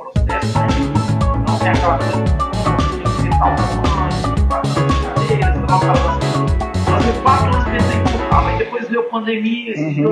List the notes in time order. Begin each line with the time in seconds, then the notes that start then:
0.16 A1 G#3, kick, closed hi-hat
0.29 C#4 A4, closed hi-hat
0.41 A2 G#3, open hi-hat
0.55 A2 A3 C#4 E4 A4 C#5 G#5, closed hi-hat, high conga
0.68 A1 G#3 A4, kick, snare, closed hi-hat
0.82 G#4, closed hi-hat
0.95 A2 G#3 A4, open hi-hat, low conga
1.08 A2 C#4, closed hi-hat, high conga
1.20 A1 G#3 C#5, kick, closed hi-hat
1.34 C#4, low conga
1.47 A2 G#3 A3, open hi-hat
1.60 A2 A3 C#4 E4 C#5 G#5, closed hi-hat
1.73 A1 G#3 A4, kick, snare, closed hi-hat
1.87 G#4
1.99 A2 G#3 A3 D4 F#4 C#5 D5, open hi-hat
2.13 A2 C#4 A4, closed hi-hat
2.26 D2 F#3, kick, closed hi-hat
2.39 C#4 D5, closed hi-hat
2.53 A1 F#3, open hi-hat
2.65 A1 A3 D4 F#4 D5 C#6, closed hi-hat, high conga
2.79 D2 F#3 D5, kick, snare, closed hi-hat
2.92 F#4, closed hi-hat
3.05 A1 F#3 D5, open hi-hat, low conga
3.19 A1 C#4, closed hi-hat, high conga
3.31 D2 F#3 G#5, kick, closed hi-hat
3.44 A3 C#4 D4 F#4 D5
3.57 A1 F#3 A3 D4 F#4 C#6, open hi-hat, low conga
3.71 A1 D4, closed hi-hat
3.84 D2 F#3 D5, kick, snare, closed hi-hat
3.97 A3 D4 F#4 C#5 C#6
4.10 A1 F#3, open hi-hat, high conga
4.24 A1 C#4 D5, closed hi-hat
4.37 C#2 G#3, kick, closed hi-hat
4.50 C#4 C#5, closed hi-hat
4.63 C#3 G#3, open hi-hat
4.76 C#3 B3 C#4 E4 G#4 C#5, closed hi-hat, high conga
4.89 C#2 G#3 C#5, kick, snare, closed hi-hat
5.02 G#4, closed hi-hat
5.16 C#3 G#3 C#5, open hi-hat, low conga
5.29 C#3 C#4, closed hi-hat, high conga
5.42 C#2 G#3 F#5, kick, closed hi-hat
5.55 C#4, low conga
5.68 C#3 G#3 C#4, open hi-hat
5.81 C#3 B3 C#4 E4 G#4 C#5, closed hi-hat
5.94 C#2 G#3 C#5, kick, snare, closed hi-hat
6.08 G#4 B4
6.20 C#3 G#3 A3 E4 F#4 G#4 E5, open hi-hat
6.34 C#3 C#4 C#5, closed hi-hat
6.47 F#1 F#3, kick, closed hi-hat
6.60 A3 F#4, closed hi-hat
6.74 F#2 F#3, open hi-hat
6.86 F#2 A3 C#4 E4 F#4 G#4 C#5, closed hi-hat, high conga
7.00 F#1 F#3 F#4, kick, snare, closed hi-hat
7.14 E4, closed hi-hat
7.26 F#2 F#3 F#4, open hi-hat, low conga
7.39 F#2 A3, closed hi-hat, high conga
7.52 F#1 F#3 B4, kick, closed hi-hat
7.66 A3 E4 F#4 G#4 E5
7.78 F#2 F#3 G#3 A3 E4 F#4 G#4 C#5, open hi-hat, low conga
7.92 F#2 F#3, closed hi-hat
8.05 F#1 F#3 F#4, kick, snare, closed hi-hat
8.18 A3 E4 F#4 G#4 C#5
8.30 A1 G#3 A3 C#4 E4 G#4 A4 C#5, kick, crash, high conga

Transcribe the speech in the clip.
processo, né? Uhum. Então tem aquela coisa do ponto, tem que ter tal tamanho, para tantas cadeiras, a localização e tudo. Fazia quatro anos que a gente não encontrava. Aí depois veio a pandemia, esses Uhum.